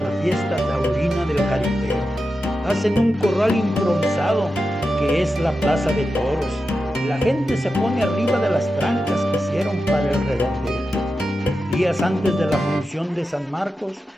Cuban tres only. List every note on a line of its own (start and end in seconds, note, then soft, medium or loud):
0.00 0.30 D4 medium
0.32 0.57 F4 medium
0.58 1.09 D5 medium
1.11 1.37 G4 medium
1.38 1.63 D4 medium
1.64 2.16 A#4 medium
2.17 2.69 D#5 medium
2.70 3.22 A#4 medium
3.23 3.75 G4 medium
3.76 4.02 D5 medium
4.03 4.54 D4 medium
4.56 4.82 F4 medium
4.83 5.34 D5 medium
5.36 5.61 G4 medium
5.62 5.88 D4 medium
5.89 6.40 A#4 medium
6.42 6.93 D#5 medium
6.95 7.47 A#4 medium
7.48 8.00 G4 medium
8.02 8.27 D5 medium
8.28 8.80 D4 medium
8.81 9.07 F4 medium
9.08 9.59 D5 medium
9.61 9.87 G4 medium
9.87 10.13 D4 medium
10.14 10.65 A#4 medium
10.67 11.18 D#5 medium
11.20 11.71 A#4 medium
11.73 12.24 G4 medium
12.26 12.52 D5 medium
12.52 12.77 G3 medium
12.52 12.77 D4 medium
12.52 12.77 F4 loud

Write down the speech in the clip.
la fiesta taurina del jaripeo. Hacen un corral improvisado que es la plaza de toros y la gente se pone arriba de las trancas que hicieron para el redondel. Días antes de la función de San Marcos